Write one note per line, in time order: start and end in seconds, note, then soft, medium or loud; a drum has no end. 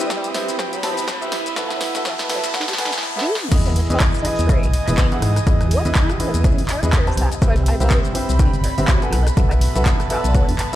0.00 0.32 C4 medium
0.00 1.32 C4 medium
0.00 1.31 E4 medium
0.00 3.03 E4 medium
0.00 0.32 G4 medium
0.00 0.32 B4 medium
0.00 0.32 C5 medium
0.00 0.32 E5 medium
0.00 3.03 D#6 medium
0.00 riser medium
0.00 shaker medium
0.10 kick loud
0.10 snare medium
0.10 snare loud
0.10 closed hi-hat medium
0.10 shaker medium
0.24 1.97 B5 medium
0.24 closed hi-hat medium
0.24 shaker soft
0.34 0.56 C4 medium
0.34 0.56 G4 medium
0.34 0.56 B4 medium
0.34 0.56 C5 medium
0.34 0.56 E5 medium
0.34 snare medium
0.34 closed hi-hat medium
0.34 open hi-hat loud
0.49 closed hi-hat medium
0.49 shaker medium
0.59 0.72 C4 medium
0.59 0.72 G4 medium
0.59 0.72 B4 medium
0.59 0.72 C5 medium
0.59 0.72 G5 medium
0.59 kick loud
0.59 snare medium
0.59 closed hi-hat medium
0.59 shaker medium
0.73 closed hi-hat medium
0.73 shaker soft
0.83 0.96 C4 medium
0.83 0.96 G4 medium
0.83 0.96 B4 medium
0.83 0.96 C5 medium
0.83 0.96 A5 medium
0.83 snare medium
0.83 closed hi-hat medium
0.83 open hi-hat loud
0.97 open hi-hat medium
0.97 shaker medium
1.08 kick loud
1.08 snare medium
1.08 snare loud
1.08 closed hi-hat medium
1.08 shaker medium
1.22 1.31 G4 medium
1.22 1.31 B4 medium
1.22 1.31 C5 medium
1.22 1.31 E5 medium
1.22 shaker soft
1.32 3.03 E4 medium
1.32 snare loud
1.32 closed hi-hat medium
1.32 open hi-hat loud
1.46 closed hi-hat medium
1.46 shaker medium
1.56 1.92 B3 medium
1.56 1.92 F#4 medium
1.56 1.92 A4 medium
1.56 1.92 B4 medium
1.56 3.03 B4 medium
1.56 1.92 E5 medium
1.56 kick loud
1.56 snare medium
1.56 closed hi-hat medium
1.56 shaker medium
1.70 snare medium
1.70 closed hi-hat soft
1.70 shaker soft
1.81 snare loud
1.81 open hi-hat loud
1.81 open hi-hat medium
1.88 3.03 A5 medium
1.95 2.27 B3 medium
1.95 2.27 F#4 medium
1.95 2.27 A4 medium
1.95 2.27 B4 medium
1.95 2.27 E5 medium
1.95 snare medium
1.95 closed hi-hat medium
1.95 shaker medium
2.05 kick loud
2.05 snare loud
2.05 closed hi-hat medium
2.05 shaker medium
2.19 snare medium
2.19 closed hi-hat medium
2.19 shaker soft
2.29 2.52 B3 medium
2.29 2.52 F#4 medium
2.29 2.52 A4 medium
2.29 2.52 B4 medium
2.29 2.52 E5 medium
2.29 snare loud
2.29 closed hi-hat medium
2.29 open hi-hat loud
2.44 snare medium
2.44 snare soft
2.44 closed hi-hat medium
2.44 shaker medium
2.54 2.67 B3 medium
2.54 2.67 F#4 medium
2.54 2.67 A4 medium
2.54 2.67 B4 medium
2.54 2.67 F#5 medium
2.54 kick loud
2.54 snare loud
2.54 closed hi-hat medium
2.54 swell medium
2.54 shaker medium
2.61 snare loud
2.68 snare loud
2.68 open hi-hat medium
2.68 shaker soft
2.73 snare medium
2.78 2.91 B3 medium
2.78 2.91 F#4 medium
2.78 2.91 A4 medium
2.78 2.91 B4 medium
2.78 2.91 G#5 medium
2.78 snare soft
2.78 snare loud
2.78 closed hi-hat medium
2.78 open hi-hat loud
2.85 snare loud
2.93 snare medium
2.93 closed hi-hat medium
2.93 shaker medium
2.98 snare medium
3.03 snare medium
3.17 3.26 B3 medium
3.17 3.26 F#4 medium
3.17 3.26 A4 medium
3.17 3.26 B4 medium
3.17 3.26 E5 medium
3.17 snare medium
3.35 snare loud
3.51 3.82 E2 loud
3.51 3.87 E3 medium
3.51 3.87 E4 medium
3.51 3.87 G#4 medium
3.51 3.87 B4 medium
3.51 3.87 D#5 medium
3.51 kick loud
3.51 closed hi-hat medium
3.51 crash loud
3.51 ride medium
3.51 shaker medium
3.62 7.18 D#5 medium
3.62 7.17 G#5 medium
3.62 snare soft
3.62 closed hi-hat soft
3.66 shaker soft
3.76 closed hi-hat medium
3.76 open hi-hat loud
3.76 ride medium
3.90 3.97 E2 loud
3.90 4.22 E3 medium
3.90 4.22 E4 medium
3.90 4.22 G#4 medium
3.90 4.22 B4 medium
3.90 4.22 D#5 medium
3.90 closed hi-hat medium
3.90 shaker medium
4.00 kick loud
4.00 snare loud
4.00 clap loud
4.00 closed hi-hat medium
4.00 ride medium
4.00 shaker medium
4.15 closed hi-hat soft
4.15 shaker soft
4.25 4.47 E3 medium
4.25 4.47 E4 medium
4.25 4.47 G#4 medium
4.25 4.47 B4 medium
4.25 4.47 D#5 medium
4.25 closed hi-hat medium
4.25 open hi-hat loud
4.25 ride medium
4.39 4.53 E2 medium
4.39 closed hi-hat medium
4.39 shaker medium
4.49 4.62 E3 medium
4.49 4.62 E4 medium
4.49 4.62 G#4 medium
4.49 4.62 B4 medium
4.49 4.62 E5 medium
4.49 kick loud
4.49 closed hi-hat medium
4.49 ride medium
4.49 shaker medium
4.63 4.77 B1 medium
4.63 closed hi-hat soft
4.63 shaker soft
4.73 snare medium
4.73 closed hi-hat medium
4.73 open hi-hat loud
4.73 ride medium
4.88 4.94 E1 loud
4.88 5.09 E3 medium
4.88 5.09 E4 medium
4.88 5.09 G#4 medium
4.88 5.09 B4 medium
4.88 5.09 D#5 medium
4.88 open hi-hat medium
4.88 shaker medium
4.98 kick loud
4.98 snare loud
4.98 clap loud
4.98 closed hi-hat medium
4.98 ride medium
4.98 shaker medium
5.12 5.29 E3 medium
5.12 5.29 E4 medium
5.12 5.29 G#4 medium
5.12 5.29 B4 medium
5.12 5.29 F#5 medium
5.12 closed hi-hat soft
5.12 shaker soft
5.22 5.39 G#2 medium
5.22 cross-stick medium
5.22 closed hi-hat medium
5.22 open hi-hat loud
5.22 ride medium
5.36 cross-stick medium
5.36 closed hi-hat medium
5.36 shaker medium
5.47 5.77 E2 loud
5.47 5.82 E3 medium
5.47 5.82 E4 medium
5.47 5.82 G#4 medium
5.47 5.82 B4 medium
5.47 5.82 D#5 medium
5.47 kick loud
5.47 closed hi-hat medium
5.47 ride medium
5.47 shaker medium
5.61 cross-stick medium
5.61 closed hi-hat soft
5.61 shaker soft
5.71 open hi-hat loud
5.71 open hi-hat medium
5.71 ride medium
5.85 5.92 E2 loud
5.85 6.17 E3 medium
5.85 6.17 E4 medium
5.85 6.17 G#4 medium
5.85 6.17 B4 medium
5.85 6.17 D#5 medium
5.85 closed hi-hat medium
5.85 shaker medium
5.95 kick loud
5.95 snare loud
5.95 clap loud
5.95 closed hi-hat medium
5.95 ride medium
5.95 shaker medium
6.10 cross-stick medium
6.10 closed hi-hat soft
6.10 shaker soft
6.20 6.42 E3 medium
6.20 6.42 E4 medium
6.20 6.42 G#4 medium
6.20 6.42 B4 medium
6.20 6.42 D#5 medium
6.20 closed hi-hat medium
6.20 open hi-hat loud
6.20 ride medium
6.34 6.48 E2 medium
6.34 closed hi-hat medium
6.34 shaker medium
6.44 6.57 E3 medium
6.44 6.57 E4 medium
6.44 6.57 G#4 medium
6.44 6.57 B4 medium
6.44 6.57 E5 medium
6.44 kick loud
6.44 closed hi-hat medium
6.44 ride medium
6.44 shaker medium
6.58 open hi-hat medium
6.58 shaker soft
6.69 snare soft
6.69 clap medium
6.69 closed hi-hat medium
6.69 open hi-hat loud
6.69 ride medium
6.83 7.12 E2 medium
6.83 7.04 E3 medium
6.83 7.04 E4 medium
6.83 7.04 G#4 medium
6.83 7.04 B4 medium
6.83 7.04 D#5 medium
6.83 closed hi-hat medium
6.83 shaker medium
6.93 kick loud
6.93 snare loud
6.93 clap loud
6.93 closed hi-hat medium
6.93 ride medium
6.93 shaker medium
7.07 7.24 C4 medium
7.07 7.24 G4 medium
7.07 7.24 B4 medium
7.07 7.24 C5 medium
7.07 7.24 A5 loud
7.07 closed hi-hat soft
7.07 shaker soft
7.17 7.26 C2 medium
7.17 closed hi-hat medium
7.17 open hi-hat loud
7.17 ride medium
7.32 closed hi-hat medium
7.32 shaker medium
7.37 9.13 C4 medium
7.42 7.72 C2 loud
7.42 7.77 C4 medium
7.42 7.77 G4 medium
7.42 7.77 B4 medium
7.42 7.77 C5 medium
7.42 7.77 E5 medium
7.42 kick loud
7.42 closed hi-hat medium
7.42 ride medium
7.42 shaker medium
7.56 snare soft
7.56 closed hi-hat soft
7.56 shaker soft
7.66 closed hi-hat medium
7.66 open hi-hat loud
7.66 ride medium
7.80 7.87 C2 loud
7.80 8.13 C4 medium
7.80 8.13 G4 medium
7.80 8.13 B4 medium
7.80 8.13 C5 medium
7.80 8.13 E5 medium
7.80 closed hi-hat medium
7.80 shaker medium
7.87 10.02 B5 medium
7.87 kick loud
7.87 clap loud
7.87 closed hi-hat medium
7.87 ride medium
7.91 snare loud
7.91 closed hi-hat medium
7.91 shaker medium
8.05 closed hi-hat soft
8.05 shaker soft
8.15 8.37 C4 medium
8.15 8.37 G4 medium
8.15 8.37 B4 medium
8.15 8.37 C5 medium
8.15 8.37 E5 medium
8.15 closed hi-hat medium
8.15 open hi-hat loud
8.15 ride medium
8.29 8.43 C2 medium
8.29 closed hi-hat medium
8.29 shaker medium
8.39 8.52 C4 medium
8.39 8.52 G4 medium
8.39 8.52 B4 medium
8.39 8.52 C5 medium
8.39 8.52 G5 medium
8.39 kick loud
8.39 closed hi-hat medium
8.39 ride medium
8.39 shaker medium
8.54 8.68 G1 medium
8.54 closed hi-hat soft
8.54 shaker soft
8.64 snare medium
8.64 closed hi-hat medium
8.64 open hi-hat loud
8.64 ride medium
8.78 8.85 G1 loud
8.78 8.99 C4 medium
8.78 8.99 G4 medium
8.78 8.99 B4 medium
8.78 8.99 C5 medium
8.78 8.99 E5 medium
8.78 open hi-hat medium
8.78 shaker medium
8.88 kick loud
8.88 snare loud
8.88 clap loud
8.88 closed hi-hat medium
8.88 ride medium
8.88 shaker medium
9.02 9.19 B3 medium
9.02 9.19 F#4 medium
9.02 9.19 A4 medium
9.02 9.19 B4 medium
9.02 9.19 G#5 medium
9.02 closed hi-hat soft
9.02 shaker soft
9.13 9.30 B1 medium
9.13 cross-stick medium
9.13 closed hi-hat medium
9.13 open hi-hat loud
9.13 ride medium
9.25 10.75 B4 medium
9.25 cross-stick medium
9.25 closed hi-hat medium
9.25 shaker medium
9.37 9.67 B1 loud
9.37 9.72 B3 medium
9.37 9.72 F#4 medium
9.37 9.72 A4 medium
9.37 9.72 B4 medium
9.37 9.72 E5 medium
9.37 kick loud
9.37 closed hi-hat medium
9.37 ride medium
9.37 shaker medium
9.48 10.75 A5 medium
9.48 cross-stick medium
9.48 closed hi-hat soft
9.48 shaker soft
9.61 open hi-hat loud
9.61 open hi-hat medium
9.61 ride medium
9.75 9.82 B1 loud
9.75 10.08 B3 medium
9.75 10.08 F#4 medium
9.75 10.08 A4 medium
9.75 10.08 B4 medium
9.75 10.08 E5 medium
9.75 closed hi-hat soft
9.75 shaker medium
9.86 kick loud
9.86 snare loud
9.86 clap loud
9.86 closed hi-hat medium
9.86 ride medium
9.86 shaker medium
10.00 cross-stick medium
10.00 closed hi-hat soft
10.00 shaker soft
10.10 10.32 B3 medium
10.10 10.32 F#4 medium
10.10 10.32 A4 medium
10.10 10.32 B4 medium
10.10 10.32 E5 medium
10.10 closed hi-hat medium
10.10 open hi-hat loud
10.10 ride medium
10.24 10.38 B1 medium
10.24 closed hi-hat soft
10.24 shaker medium
10.35 10.47 B3 medium
10.35 10.47 F#4 medium
10.35 10.47 A4 medium
10.35 10.47 B4 medium
10.35 10.47 F#5 medium
10.35 kick loud
10.35 closed hi-hat medium
10.35 ride medium
10.35 shaker medium
10.49 10.55 E2 loud
10.49 open hi-hat medium
10.49 shaker soft
10.59 snare soft
10.59 clap medium
10.59 closed hi-hat medium
10.59 open hi-hat loud
10.59 ride medium